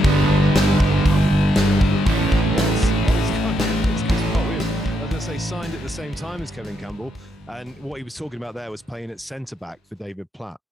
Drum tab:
HH |o---o---o---o---|o---o---o---o---|o---o---o---o---|o---o---o---o---|
SD |----o-------o---|----o-------o---|----o-------o---|----o-------o---|
BD |o-----o-o-----o-|o-o---o-o-----o-|o-o---o-o-----o-|o-o---o-o-----o-|

HH |----------------|
SD |o-ooo-ooo-ooo-oo|
BD |o-------o-------|